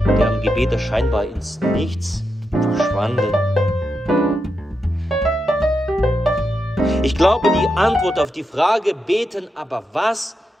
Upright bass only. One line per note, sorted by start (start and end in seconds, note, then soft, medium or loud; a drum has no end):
0.00 0.18 G1 medium
0.18 0.56 A1 medium
0.57 0.95 A#1 medium
0.97 1.20 C2 medium
1.22 muted upright bass stroke soft
1.35 1.73 D#2 medium
1.74 2.12 F2 medium
2.13 2.51 A2 medium
2.52 2.75 A#2 medium
2.76 muted upright bass stroke soft
2.90 3.28 G#2 medium
3.29 3.67 G2 medium
3.68 3.81 F2 medium
3.81 3.94 D2 medium
3.95 4.05 A#1 medium
4.06 4.30 D2 medium
4.31 muted upright bass stroke soft
4.44 4.57 F2 medium
4.57 4.70 D2 medium
4.71 4.83 B1 medium
4.83 5.21 E2 medium
5.22 5.60 D2 medium
5.60 5.98 C2 medium
5.98 6.37 A#1 medium
6.37 6.76 A1 medium
6.77 7.15 C2 medium
7.16 7.40 D2 medium
7.41 muted upright bass stroke soft
7.54 7.92 D#2 medium
7.94 8.25 D2 medium